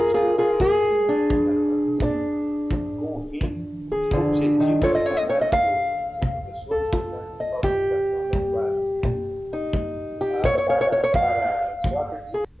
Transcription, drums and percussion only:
0.60 kick
1.30 kick
2.00 kick
2.71 kick
3.41 kick
4.11 kick
4.82 kick
5.52 kick
6.22 kick
6.93 kick
7.63 kick
8.33 kick
9.03 kick
9.73 kick
10.44 kick
11.14 kick
11.84 kick

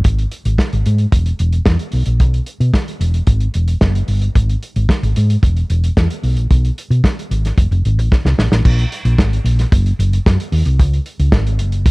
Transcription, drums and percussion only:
0.04 kick, closed hi-hat
0.19 closed hi-hat
0.31 closed hi-hat
0.45 closed hi-hat
0.58 kick, snare
0.73 closed hi-hat
0.86 closed hi-hat
0.98 closed hi-hat
1.12 kick, closed hi-hat
1.26 closed hi-hat
1.39 closed hi-hat
1.53 closed hi-hat
1.66 kick, snare
1.79 closed hi-hat
1.92 open hi-hat
2.06 closed hi-hat
2.20 kick, closed hi-hat
2.34 closed hi-hat
2.46 closed hi-hat
2.61 closed hi-hat
2.74 kick, snare
2.88 closed hi-hat
3.01 closed hi-hat
3.14 closed hi-hat
3.27 kick, closed hi-hat
3.40 closed hi-hat
3.54 closed hi-hat
3.68 closed hi-hat
3.81 kick, snare
3.95 closed hi-hat
4.08 open hi-hat
4.22 closed hi-hat
4.35 kick, closed hi-hat
4.49 closed hi-hat
4.63 closed hi-hat
4.76 closed hi-hat
4.89 kick, snare
5.03 closed hi-hat
5.16 closed hi-hat
5.30 closed hi-hat
5.43 kick, closed hi-hat
5.57 closed hi-hat
5.70 closed hi-hat
5.84 closed hi-hat
5.97 kick, snare
6.10 closed hi-hat
6.23 open hi-hat
6.37 closed hi-hat
6.51 kick, closed hi-hat
6.65 closed hi-hat
6.78 closed hi-hat
6.91 closed hi-hat
7.04 kick, snare
7.19 closed hi-hat
7.31 closed hi-hat
7.45 snare, closed hi-hat
7.58 kick, closed hi-hat
7.72 closed hi-hat
7.85 closed hi-hat
7.99 closed hi-hat
8.12 kick, snare
8.26 snare
8.39 snare
8.52 snare
8.65 kick, crash
8.79 closed hi-hat
8.92 closed hi-hat
9.05 closed hi-hat
9.18 kick, snare
9.33 closed hi-hat
9.46 closed hi-hat
9.59 snare, closed hi-hat
9.72 kick, closed hi-hat
9.86 closed hi-hat
10.00 closed hi-hat
10.13 closed hi-hat
10.26 kick, snare
10.40 closed hi-hat
10.52 open hi-hat
10.65 closed hi-hat
10.79 kick, closed hi-hat
10.94 closed hi-hat
11.06 closed hi-hat
11.20 closed hi-hat
11.32 kick, snare
11.47 closed hi-hat
11.59 closed hi-hat
11.72 closed hi-hat
11.86 kick, closed hi-hat

